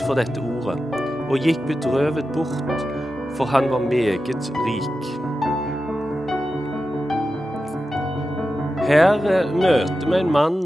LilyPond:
<<
  \new Staff \with { instrumentName = "Upright piano" } { \time 3/4 \key b \minor \tempo 4 = 70 e''4 d''4 e''4 | d''4 cis''4 b''4 | a''4 fis''4 g''4 | fis''4 e''4 fis''4 | }
  \new Staff \with { instrumentName = "Upright piano" } { \clef bass \time 3/4 \key b \minor b,,16 d16 b16 d16 fis'16 d16 b16 d16 fis,16 d16 b16 d16 | d,16 d16 b16 d16 fis'16 d16 b16 d16 b,16 d16 b16 d16 | d,16 d16 a16 d16 fis'16 d16 a16 d16 a,16 d16 a16 d16 | fis,,16 d16 a16 d16 fis'16 d16 a16 d16 fis,16 d16 a16 d16 | }
>>